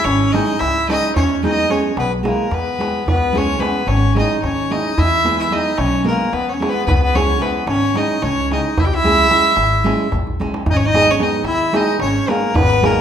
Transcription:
0.04 G#1 C#4 C#5, darbuka tek
0.20 darbuka tek
0.32 G#3 C#4 D#4 E4 G#4 D#5, darbuka tek
0.48 darbuka tek
0.59 C#2 E4 E5, darbuka tek
0.87 G#3 C#4 D#4 E4 G#4 D#5, darbuka tek
1.16 E2 C#4 C#5, darbuka dum
1.43 G#3 B3 D#4 E4 G#4 D#5, darbuka tek
1.57 darbuka tek
1.69 G#3 B3 C#4 E4 G#4 C#5, darbuka tek
1.84 darbuka tek
1.97 B1 B3 B4, darbuka tek
2.12 darbuka tek
2.23 G#3 A#3 B3 E4 G#4, darbuka tek
2.28 A#4
2.38 darbuka tek
2.51 E2 B3 B4, darbuka tek, darbuka dum
2.67 darbuka tek
2.79 G#3 B3 E4 G#4, darbuka tek
2.95 darbuka tek
3.06 C#2 B3 B4, darbuka dum
3.22 darbuka tek
3.32 G#3 C#4 E4 G#4, darbuka tek
3.37 C#4 C#5
3.50 darbuka tek
3.59 G#3 C#4 E4 G#4 B4, darbuka tek
3.65 B3
3.87 G#1 C#4 C#5, darbuka tek
4.14 G#3 C#4 E4 G#4 D#5, darbuka tek
4.20 D#4
4.31 darbuka tek
4.42 D#2 C#4 C#5, darbuka tek
4.70 G#3 C#4 E4 G#4 D#5, darbuka tek
4.74 D#4
4.98 E2 E4 E5, darbuka dum
5.12 darbuka tek
5.24 G#3 B3 E4 G#4, darbuka tek
5.38 E4 E5, darbuka tek
5.50 G#3 B3 E4 G#4 D#5, darbuka tek
5.55 D#4
5.77 B1 C#4 C#5, darbuka tek
5.93 darbuka tek
6.04 G#3 B3 E4 G#4 A#4
6.10 A#3
6.20 darbuka tek
6.33 E2 B3 B4, darbuka tek
6.49 C#5
6.54 C#4
6.60 G#3 B3 E4 G#4, darbuka tek
6.69 B3 B4
6.86 C#2 B3 B4, darbuka dum
6.95 B3 B4
7.02 B3 B4, darbuka tek
7.14 G#3 C#4 E4 G#4 C#5, darbuka tek
7.29 darbuka tek
7.39 G#3 C#4 E4 G#4 B4, darbuka tek
7.44 B3
7.67 G#1 C#4 C#5, darbuka tek
7.82 darbuka tek
7.94 G#3 C#4 E4 G#4 D#5, darbuka tek
7.99 D#4
8.09 darbuka tek
8.22 C#2 C#4 C#5, darbuka tek
8.50 G#3 C#4 E4 G#4 D#5, darbuka tek
8.55 D#4
8.78 C#2 E4 E5, darbuka dum
8.85 G4 G5
8.91 E4 E5, darbuka tek
9.04 G#3 C#4 E4 G#4, darbuka tek
9.31 G#3 C#4 E4 G#4, darbuka tek
9.44 darbuka tek
9.57 G#1, darbuka tek
9.72 darbuka tek
9.84 G#3 C#4 E4 G#4, darbuka tek
10.12 A#1, darbuka tek, darbuka dum
10.27 darbuka dum
10.40 G#3 C#4 E4 G#4, darbuka tek
10.54 darbuka tek
10.66 G#1 D#4, darbuka dum
10.71 C#4 D#5
10.77 C#5, darbuka tek
10.86 D#4 D#5
10.94 G#3 B3 D#4 G#4, darbuka tek
11.08 C#4 C#5, darbuka tek
11.19 G#3 B3 D#4 G#4 D#5, darbuka tek
11.33 darbuka tek
11.44 D#2 E4 E5, darbuka tek
11.73 G#3 B3 D#4 G#4 D#5, darbuka tek
11.87 darbuka tek
11.99 G#1 C#4 C#5, darbuka tek
12.14 darbuka tek
12.28 G#3 A#3 B3 D#4 G#4 A#4, darbuka tek
12.43 darbuka tek
12.54 G#1 B3 B4, darbuka dum
12.70 darbuka tek
12.81 G#3 A#3 B3 D#4 G#4 A#4, darbuka tek
12.96 darbuka tek

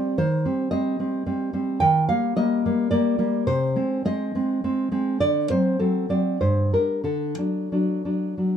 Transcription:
Already playing: G3 C4 D5
0.18 D#3 C5
0.45 G3 C4
0.71 G3 C4 D#5
0.99 G3 C4
1.26 G3 C4
1.53 G3 C4
1.80 D#3 G5
2.09 G3 A#3 F5
2.36 G3 A#3 D#5
2.66 G3 A#3
2.91 G3 A#3 D5
3.18 G3 A#3
3.47 C3 C5
3.76 G#3 C4
4.05 G#3 C4 D#5
4.35 G#3 C4
4.64 G#3 C4
4.92 G#3 C4
5.20 D3 D5
5.50 F#3 C4 C5
5.79 F#3 C4 A4
6.09 F#3 C4 D5
6.41 G2 C5
6.73 G3 D4 A#4
7.04 D3 A4
7.38 F#3 D4
7.72 F#3 D4
8.05 F#3 D4
8.38 F#3 D4

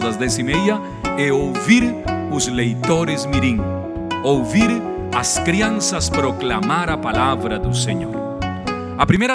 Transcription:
Already playing: F#2 F#3 A3 E4 G#4
0.01 F#4
0.27 A2 E4
0.52 F#3 C#4 B4
0.90 A2
1.03 F#3 C#4 F#4 A4
1.29 F#4
1.40 F#3
1.55 G#4
1.79 F#2 D#4
2.04 F#2 E4 F#4
2.31 F#4
2.42 A2
2.55 B2
2.82 E4 A4
2.94 A2
3.07 C#4
3.33 F#2 G#4
3.57 F#2 B3 C#4 E4
3.83 E4
3.96 F#2
4.11 B4
4.34 G#1 D#4
4.60 F#3 E4 G#4
4.85 F#4
4.98 F#2
5.12 F#4
5.35 E2 E4 F#4
5.61 F#3 C#4 G#4
5.98 E2
6.11 F#2 F#3 A3 C#4 A4
6.37 F#4
6.50 F#3
6.63 G#4
6.87 F#2 D#4
7.13 F#2 E4 F#4
7.38 F#4
7.50 A2
7.63 B2
7.89 E4
8.01 A2
8.14 C#4
8.39 F#2 F#4
8.64 F#2 B3 G#4
9.02 F#2

